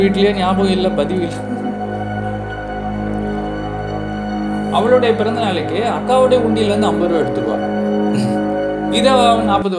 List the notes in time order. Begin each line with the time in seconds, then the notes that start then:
Already playing: G#1 G#2 G#3 D#4 G#4 B4 F#5
5.04 C#5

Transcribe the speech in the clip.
வீட்லேயே ஞாபகம் இல்லை பதிவு இல்லை. அவளுடைய பிறந்த நாளைக்கு அக்காவுடைய உண்டியிலேருந்து ஐம்பது ரூபா எடுத்துருவா இதை அவன் நாற்பது